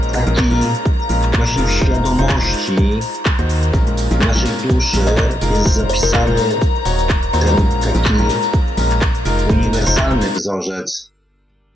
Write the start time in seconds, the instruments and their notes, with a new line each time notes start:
Already playing: fm bass A#1, grand piano A#2 G#3 C#4 F4 A#4, string section A#5
0.03 closed hi-hat, shaker
0.13 open hi-hat, shaker
0.27 fm bass A#1, grand piano A#2 G#3 C#4 F4 A#4, closed hi-hat, shaker
0.37 kick, clap, shaker
0.51 fm bass A#1, grand piano A#2 G#3 C#4 F4 A#4, closed hi-hat, shaker
0.61 open hi-hat, shaker
0.75 closed hi-hat, shaker
0.85 kick, shaker
0.99 shaker
1.09 fm bass A#1, grand piano A#2 G#3 C#4 F4 A#4, open hi-hat, shaker
1.23 clap, closed hi-hat, shaker
1.33 kick, clap, shaker
1.47 closed hi-hat, shaker
1.57 fm bass F1, grand piano G#3 D#4 F4 A#4, open hi-hat, shaker
1.71 closed hi-hat, shaker
1.81 fm bass F1, grand piano G#3 D#4 F4 C5, kick, shaker
1.95 closed hi-hat, shaker
2.05 open hi-hat, shaker
2.19 fm bass F1, grand piano G#3 D#4 F4 C5, closed hi-hat, shaker
2.29 kick, clap, shaker
2.43 fm bass F1, grand piano G#3 D#4 F4 C5, closed hi-hat, shaker
2.53 open hi-hat, shaker
2.67 closed hi-hat, shaker
2.77 kick, shaker
2.91 shaker
3.01 open hi-hat, shaker
3.15 closed hi-hat, shaker
3.25 kick, clap, shaker
3.39 fm bass D#2, grand piano D#3 A#3 D#4 F#4 C5, closed hi-hat, shaker
3.49 open hi-hat, shaker
3.63 closed hi-hat, shaker
3.73 fm bass A#1, grand piano A#2 G#3 C#4 F4 A#4, string section A#5, kick, tambourine, shaker
3.87 closed hi-hat, high conga, shaker
3.97 open hi-hat, tambourine, shaker
4.11 fm bass A#1, grand piano A#2 G#3 C#4 F4 A#4, closed hi-hat, tambourine, shaker
4.22 kick, clap, tambourine, shaker
4.35 fm bass A#1, grand piano A#2 G#3 C#4 F4 A#4, closed hi-hat, high conga, shaker
4.45 open hi-hat, tambourine, shaker
4.59 closed hi-hat, tambourine, shaker
4.70 kick, tambourine, shaker
4.84 shaker
4.93 fm bass A#1, grand piano A#2 G#3 C#4 F4 A#4, open hi-hat, tambourine, high conga, shaker
5.07 kalimba D#5, clap, closed hi-hat, tambourine, shaker
5.17 kick, clap, tambourine, shaker
5.31 closed hi-hat, shaker
5.41 fm bass F1, grand piano G#3 D#4 F4 A#4, open hi-hat, tambourine, shaker
5.55 closed hi-hat, tambourine, shaker
5.65 fm bass F1, grand piano G#3 D#4 F4 C5, kick, tambourine, high conga, shaker
5.79 closed hi-hat, high conga, shaker
5.89 kalimba C5, open hi-hat, tambourine, shaker
6.03 fm bass F1, grand piano G#3 D#4 F4 C5, kalimba A#4, closed hi-hat, tambourine, shaker
6.14 kick, clap, tambourine, shaker
6.27 fm bass F1, grand piano G#3 D#4 F4 C5, closed hi-hat, high conga, shaker
6.37 open hi-hat, tambourine, shaker
6.50 closed hi-hat, tambourine, shaker
6.61 kick, tambourine, shaker
6.75 shaker
6.85 fm bass D#1, grand piano D#3 A#3 D#4 F#4 C#5, open hi-hat, tambourine, shaker
6.99 closed hi-hat, tambourine, shaker
7.09 kick, clap, tambourine, shaker
7.23 closed hi-hat, shaker
7.33 fm bass D#2, grand piano A#2 A#3 D#4 F#4 C5, open hi-hat, tambourine, shaker
7.47 closed hi-hat, tambourine, shaker
7.57 fm bass A#1, grand piano A#2 G#3 C#4 F4 A#4, kick, shaker
7.71 closed hi-hat, high conga, shaker
7.81 open hi-hat, tambourine, shaker
7.95 fm bass A#1, grand piano A#2 G#3 C#4 F4 A#4, closed hi-hat, tambourine, shaker
8.05 kick, clap, tambourine, shaker
8.19 fm bass A#1, grand piano A#2 G#3 C#4 F4 A#4, closed hi-hat, high conga, shaker
8.29 open hi-hat, tambourine, shaker
8.43 closed hi-hat, tambourine, shaker
8.53 kick, tambourine, shaker
8.67 shaker
8.77 fm bass A#1, grand piano A#2 G#3 C#4 F4 A#4, open hi-hat, tambourine, high conga, shaker
8.91 clap, closed hi-hat, tambourine, shaker
9.01 kick, clap, tambourine, shaker
9.15 closed hi-hat, shaker
9.25 fm bass F1, grand piano G#3 D#4 F4 A#4, open hi-hat, tambourine, shaker
9.39 closed hi-hat, tambourine, shaker
9.49 fm bass F1, grand piano G#3 D#4 F4 C5, kick, tambourine, high conga, shaker
9.62 closed hi-hat, high conga, shaker
9.73 open hi-hat, tambourine, shaker
9.86 fm bass F1, grand piano G#3 D#4 F4 C5, closed hi-hat, tambourine, shaker
9.97 kick, clap, tambourine, shaker
10.11 fm bass F1, grand piano G#3 D#4 F4 C5, closed hi-hat, high conga, shaker
10.21 open hi-hat, tambourine, shaker
10.35 closed hi-hat, tambourine, shaker